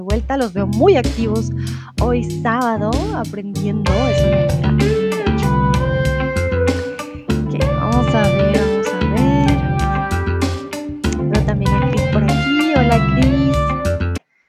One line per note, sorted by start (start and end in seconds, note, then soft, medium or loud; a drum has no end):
0.10 kick medium
0.10 closed hi-hat medium
0.41 closed hi-hat soft
0.55 0.97 F2 medium
0.55 0.97 C3 medium
0.55 0.97 G3 medium
0.55 0.98 A3 medium
0.55 0.98 B3 medium
0.55 0.98 E4 medium
0.73 closed hi-hat soft
1.04 kick medium
1.04 snare medium
1.04 closed hi-hat medium
1.18 1.70 F2 medium
1.18 1.70 C3 medium
1.18 1.70 G3 medium
1.18 1.70 A3 medium
1.18 1.70 B3 medium
1.18 1.71 E4 medium
1.36 closed hi-hat soft
1.67 closed hi-hat medium
1.97 2.49 G2 medium
1.97 2.49 D#3 medium
1.97 2.49 G3 medium
1.97 2.49 A#3 medium
1.97 2.49 C#4 medium
1.97 2.49 F4 medium
1.97 kick medium
1.97 closed hi-hat medium
2.30 closed hi-hat medium
2.61 closed hi-hat medium
2.75 3.27 G2 medium
2.75 3.27 D#3 medium
2.75 3.27 G3 medium
2.75 3.27 A#3 medium
2.75 3.27 C#4 medium
2.75 3.27 D#4 medium
2.93 kick medium
2.93 snare medium
2.93 closed hi-hat medium
3.24 closed hi-hat soft
3.54 3.85 G2 medium
3.54 3.85 D#3 medium
3.54 3.86 G3 medium
3.54 3.86 A#3 medium
3.54 3.86 C#4 medium
3.54 3.86 G4 medium
3.54 closed hi-hat medium
3.86 4.38 F1 loud
3.86 4.07 D4 medium
3.86 4.44 D5 loud
3.86 kick loud
3.86 crash medium
4.16 4.88 D3 medium
4.16 4.88 G3 medium
4.16 4.88 A3 medium
4.16 4.89 C4 medium
4.16 4.89 F4 medium
4.16 kick medium
4.16 closed hi-hat medium
4.33 4.54 C4 medium
4.48 4.61 F1 medium
4.48 closed hi-hat medium
4.63 4.90 D2 medium
4.80 5.00 C4 medium
4.80 5.25 A4 medium
4.80 snare loud
4.80 closed hi-hat medium
5.12 5.32 D4 medium
5.12 closed hi-hat medium
5.25 5.39 D2 medium
5.25 5.37 D3 medium
5.25 5.37 G3 medium
5.25 5.37 A3 medium
5.25 5.37 C4 medium
5.25 5.37 E4 medium
5.25 5.44 G4 medium
5.42 5.75 C2 medium
5.42 6.24 D3 medium
5.42 6.24 G3 medium
5.42 6.24 A3 medium
5.42 6.24 C4 medium
5.42 6.24 F4 medium
5.42 5.73 B4 medium
5.42 closed hi-hat medium
5.74 6.00 F1 medium
5.74 5.95 D4 medium
5.74 6.53 C5 loud
5.74 kick loud
5.74 closed hi-hat medium
6.05 kick medium
6.05 closed hi-hat medium
6.20 6.41 C4 medium
6.20 muted slap bass stroke soft
6.36 6.49 F2 medium
6.36 closed hi-hat medium
6.51 6.77 F2 medium
6.51 6.95 B4 loud
6.67 6.88 C4 medium
6.67 snare loud
6.67 closed hi-hat medium
6.99 7.20 D4 medium
6.99 closed hi-hat medium
7.14 muted slap bass stroke soft
7.28 7.43 D2 medium
7.28 7.39 D3 loud
7.28 7.39 G3 medium
7.28 7.39 A3 medium
7.28 7.39 C4 medium
7.28 7.39 F4 loud
7.28 closed hi-hat medium
7.44 7.75 D3 medium
7.44 7.75 G3 medium
7.44 7.76 A3 medium
7.44 7.76 C4 medium
7.44 7.76 E4 medium
7.60 8.13 F1 loud
7.60 7.82 D4 medium
7.60 8.55 D5 loud
7.60 kick loud
7.60 closed hi-hat medium
7.91 8.63 D3 medium
7.91 8.63 G3 medium
7.91 8.63 A3 medium
7.91 8.64 C4 medium
7.91 8.64 F4 medium
7.91 kick medium
7.91 closed hi-hat medium
8.08 8.28 C4 medium
8.23 8.36 F1 medium
8.23 closed hi-hat medium
8.39 8.65 D2 medium
8.53 8.75 C4 medium
8.53 8.86 A4 loud
8.53 snare loud
8.53 closed hi-hat medium
8.85 9.07 D4 medium
8.85 9.17 B4 medium
8.85 closed hi-hat medium
9.01 9.14 D2 medium
9.01 9.12 D3 medium
9.01 9.12 G3 medium
9.01 9.12 A3 medium
9.01 9.12 C4 medium
9.01 9.12 E4 medium
9.15 9.50 C2 medium
9.15 9.98 D3 medium
9.15 9.98 G3 medium
9.15 9.98 A3 medium
9.15 9.99 C4 medium
9.15 9.99 F4 medium
9.15 9.45 A4 medium
9.15 closed hi-hat medium
9.46 9.74 F1 medium
9.46 9.69 D4 medium
9.46 10.68 G4 loud
9.46 kick loud
9.46 closed hi-hat medium
9.79 kick medium
9.79 closed hi-hat medium
9.95 10.16 C4 medium
9.95 muted slap bass stroke soft
10.11 10.24 F2 medium
10.11 closed hi-hat medium
10.26 10.52 F2 medium
10.42 10.63 C4 medium
10.42 snare loud
10.42 closed hi-hat medium
10.73 10.94 D4 medium
10.73 closed hi-hat medium
10.88 muted slap bass stroke soft
11.03 11.17 D2 medium
11.03 11.14 D3 medium
11.03 11.14 G3 medium
11.03 11.14 A3 medium
11.03 11.14 C4 medium
11.03 11.15 F4 loud
11.03 closed hi-hat medium
11.18 11.49 D3 medium
11.18 11.49 G3 medium
11.18 11.49 A3 medium
11.18 11.49 C4 medium
11.18 11.50 F4 medium
11.34 11.87 F1 loud
11.34 11.55 D4 medium
11.34 kick loud
11.34 closed hi-hat medium
11.65 12.37 D3 medium
11.65 12.37 G3 medium
11.65 12.37 A3 medium
11.65 12.37 C4 medium
11.65 12.37 D4 medium
11.65 11.95 B4 medium
11.65 kick medium
11.65 closed hi-hat medium
11.82 12.03 C4 medium
11.97 12.10 F1 medium
11.97 12.11 C5 medium
11.97 closed hi-hat medium
12.12 12.39 D2 medium
12.28 12.49 C4 medium
12.28 12.92 F5 loud
12.28 snare loud
12.28 closed hi-hat medium
12.59 12.80 D4 medium
12.59 closed hi-hat medium
12.75 12.88 D2 medium
12.75 12.85 D3 medium
12.75 12.85 G3 medium
12.75 12.86 A3 medium
12.75 12.86 C4 medium
12.75 12.86 E4 medium
12.91 13.24 C2 medium
12.91 13.72 D3 medium
12.91 13.72 G3 medium
12.91 13.73 A3 medium
12.91 13.73 C4 medium
12.91 13.73 F4 medium
12.91 13.22 E5 medium
12.91 closed hi-hat medium
13.22 13.48 F1 medium
13.22 13.43 D4 medium
13.22 13.89 D5 loud
13.22 kick loud
13.22 closed hi-hat medium
13.54 kick medium
13.54 closed hi-hat medium
13.69 13.90 C4 medium
13.69 muted slap bass stroke soft
13.85 13.98 F2 medium
13.85 closed hi-hat medium
14.00 14.18 F2 medium